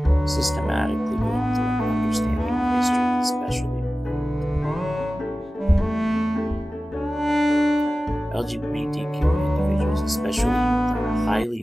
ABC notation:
X:1
M:4/4
L:1/8
Q:"Swing" 1/4=105
K:D
V:1 name="Ukulele"
[DFAB] [DFB] [DFAB] [DFB] [DFAB] [DFB] [DFAB] [DFB] | [DE^GB] [DEB] [DEGB] [DEB] [DEGB] [DEB] [DEGB] [DEB] | [CEGA] [CEA] [CEGA] [CEA] [CEGA] [CEA] [CEGA] [CEA] | [DFAc] [DFc] [DFAc] [DFc] [DFAc] [DFc] [DFAc] [DFc] |
[DFAB] [DFB] [DFAB] [DFB] [DFAB] [DFB] [DFAB] [DFB] |]
V:2 name="Bass clarinet"
F,2 A,2 B,2 A,2 | B,4- B, z D,2 | F,2 z G, A,3 z | D6 D,2 |
F, G, A,2 B,2 A,2 |]
V:3 name="Upright bass" clef=bass
D,,4 A,,,4 | E,,4 B,,,4 | A,,,4 E,,4 | D,,4 A,,,4 |
D,,4 A,,,4 |]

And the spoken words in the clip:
systematically going through and understanding the history is especially important. LGBTQ individuals, especially youth, are highly